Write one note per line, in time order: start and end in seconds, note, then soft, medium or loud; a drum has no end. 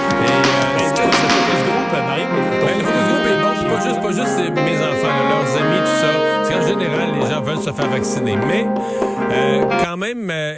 0.00 0.96 C#4 loud
0.00 1.45 G4 medium
0.00 1.45 F5 medium
0.00 1.45 A#5 loud
0.08 0.78 G1 loud
0.08 0.93 G3 medium
0.08 0.94 C#4 medium
0.08 0.95 F4 medium
0.08 kick loud
0.08 closed hi-hat medium
0.13 0.96 A#4 medium
0.19 high bongo soft
0.28 snare soft
0.28 closed hi-hat loud
0.45 snare loud
0.45 closed hi-hat medium
0.45 high bongo medium
0.62 kick loud
0.62 closed hi-hat loud
0.79 1.29 F1 medium
0.79 closed hi-hat medium
0.79 high bongo soft
0.96 1.44 A#3 medium
0.96 closed hi-hat loud
1.02 1.44 G3 medium
1.02 1.45 C#4 medium
1.02 1.46 F4 medium
1.02 high bongo medium
1.08 1.47 A#4 medium
1.13 snare loud
1.13 closed hi-hat medium
1.31 snare medium
1.31 closed hi-hat medium
1.39 high bongo medium
1.45 2.29 F3 medium
1.45 2.30 G#3 medium
1.45 9.66 G#3 medium
1.45 1.67 C4 medium
1.45 2.32 D#4 medium
1.45 4.19 F4 medium
1.45 4.19 G4 medium
1.45 4.19 D#5 medium
1.45 impact medium
1.50 2.33 G4 medium
1.65 2.18 A#3 medium
2.16 2.50 C4 loud
2.31 2.81 F3 medium
2.31 2.82 G#3 medium
2.31 2.83 D#4 medium
2.36 2.84 G4 loud
2.51 2.86 C4 medium
2.82 3.66 F3 medium
2.82 3.68 G#3 medium
2.82 3.88 D#4 loud
2.82 3.69 D#4 medium
2.88 3.70 G4 medium
3.68 4.19 F3 medium
3.68 4.19 G#3 medium
3.68 4.20 D#4 medium
3.73 4.21 G4 medium
4.19 5.04 C#3 medium
4.19 5.05 A#3 medium
4.19 5.06 C4 medium
4.19 6.93 A#4 medium
4.19 6.93 C5 medium
4.25 5.07 G#4 medium
4.56 4.88 C4 medium
4.91 5.09 C4 medium
5.05 5.55 C#3 medium
5.05 5.57 A#3 medium
5.05 5.44 C#4 loud
5.05 5.58 C5 medium
5.10 5.58 G#4 loud
5.42 5.61 C4 medium
5.56 6.41 C#3 medium
5.56 6.42 A#3 medium
5.56 6.43 C4 medium
5.56 6.79 D#4 loud
5.62 6.44 G#4 medium
6.51 6.93 C#3 medium
6.51 6.94 A#3 medium
6.51 6.95 C4 medium
6.56 6.96 G#4 medium
6.94 7.78 C3 medium
6.94 7.80 G#3 medium
6.94 7.80 A#3 medium
6.94 9.68 G4 medium
6.94 9.84 A#4 medium
6.94 9.68 C5 medium
6.94 high bongo soft
6.99 7.81 G4 medium
7.22 high bongo medium
7.57 high bongo medium
7.79 8.29 C3 medium
7.79 8.31 G#3 medium
7.79 8.32 A#3 medium
7.79 high bongo medium
7.85 8.33 G4 loud
8.16 high bongo medium
8.31 9.15 C3 medium
8.31 9.17 G#3 medium
8.31 9.18 A#3 medium
8.36 9.19 G4 medium
8.42 high bongo medium
8.76 high bongo soft
9.02 high bongo medium
9.16 9.67 C3 medium
9.16 9.68 G#3 medium
9.16 9.69 A#3 medium
9.22 9.70 G4 medium
9.35 high bongo medium
9.62 high bongo medium
9.68 9.84 C#3 medium
9.68 9.84 G3 medium
9.68 9.84 A#3 loud
9.68 9.84 A#3 medium
9.73 9.84 F4 medium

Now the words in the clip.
Et ben, le focus group, Mario. Ben, le focus group, est bon, pas juste, pas juste mes enfants, leurs amis, tout ça. C'est qu'en général, les gens veulent se faire vacciner. Mais quand même,